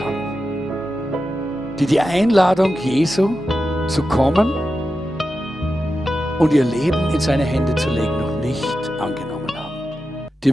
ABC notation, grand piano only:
X:1
M:4/4
L:1/16
Q:1/4=70
K:G#phr
V:1 name="Grand piano"
[CEG]3 [CEG]2 [CEB]8 z3 | [B,DG]3 [B,DG]2 [B,DF]8 z3 | [B,DG]3 [B,DG]2 [B,DG]8 z3 |]
V:2 name="Grand piano" clef=bass
G,,6 z8 z2 | D,6 z8 z2 | D,6 z8 z2 |]